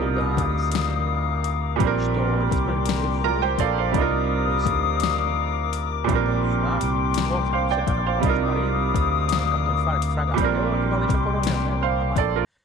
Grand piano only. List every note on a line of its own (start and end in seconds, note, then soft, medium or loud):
0.00 1.74 C3 medium
0.00 1.75 G3 medium
0.00 1.76 D4 medium
0.00 1.77 D#4 medium
0.00 1.78 F4 medium
0.00 1.79 A#4 medium
1.76 3.88 A#2 medium
1.76 3.90 G3 medium
1.81 3.91 C4 medium
1.81 3.92 D4 medium
1.87 3.23 A#4 medium
3.24 3.41 F4 medium
3.24 3.41 A#4 medium
3.24 3.40 A#5 medium
3.42 3.59 G4 medium
3.42 3.59 C5 medium
3.42 3.58 G5 medium
3.60 3.77 A4 medium
3.60 3.76 D5 medium
3.60 3.77 F5 medium
3.78 4.12 C5 medium
3.78 4.11 F5 medium
3.91 6.03 C3 medium
3.91 6.04 G3 medium
3.91 6.05 D4 medium
3.97 6.06 D#4 medium
3.97 6.07 F4 medium
4.01 6.08 A#4 medium
6.04 8.17 A#2 medium
6.04 8.18 G3 medium
6.10 8.20 C4 medium
6.10 8.21 D4 medium
6.15 8.22 A#4 medium
7.53 7.70 C5 medium
7.53 7.69 F5 medium
7.71 8.05 D5 medium
7.71 8.04 G5 medium
8.06 8.40 C5 medium
8.06 8.40 F5 medium
8.19 10.31 C3 medium
8.19 10.33 G3 medium
8.23 10.34 D4 medium
8.23 10.35 D#4 medium
8.27 10.36 F4 medium
8.27 10.37 A#4 medium
10.34 12.45 A#2 medium
10.34 12.45 G3 medium
10.39 12.45 C4 medium
10.39 12.45 D4 medium
10.44 11.46 A#4 medium
11.82 12.16 C5 medium
11.82 12.15 F5 medium
12.18 12.34 A4 medium
12.18 12.34 D5 medium
12.36 12.45 F4 medium
12.36 12.45 A#4 medium